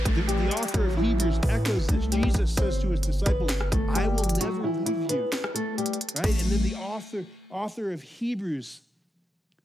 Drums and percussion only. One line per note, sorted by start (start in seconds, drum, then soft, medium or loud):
0.05 kick medium
0.05 closed hi-hat medium
0.29 closed hi-hat medium
0.51 closed hi-hat medium
0.57 closed hi-hat medium
0.63 closed hi-hat medium
0.68 closed hi-hat medium
0.74 kick loud
0.74 closed hi-hat medium
1.20 closed hi-hat loud
1.43 kick loud
1.43 open hi-hat medium
1.66 snare loud
1.66 closed hi-hat medium
1.89 kick loud
1.89 closed hi-hat medium
2.12 closed hi-hat medium
2.23 kick medium
2.34 kick medium
2.34 closed hi-hat medium
2.57 kick loud
2.57 closed hi-hat medium
3.03 closed hi-hat loud
3.26 kick loud
3.26 closed hi-hat medium
3.49 snare loud
3.49 closed hi-hat medium
3.61 cross-stick medium
3.72 kick medium
3.72 closed hi-hat medium
3.95 closed hi-hat medium
4.18 closed hi-hat medium
4.24 closed hi-hat medium
4.29 closed hi-hat medium
4.35 closed hi-hat medium
4.41 closed hi-hat medium
4.86 closed hi-hat loud
5.09 closed hi-hat medium
5.32 snare loud
5.32 closed hi-hat medium
5.44 cross-stick loud
5.56 closed hi-hat medium
5.78 closed hi-hat soft
5.86 closed hi-hat medium
5.93 closed hi-hat medium
6.01 closed hi-hat medium
6.09 closed hi-hat medium
6.16 closed hi-hat medium
6.24 kick loud
6.24 closed hi-hat medium
6.24 crash medium
6.31 closed hi-hat medium
6.39 closed hi-hat medium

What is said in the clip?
The, the author of Hebrews echoes this. Jesus says to his disciples, I will never leave you. Right? And then the author, author of Hebrews,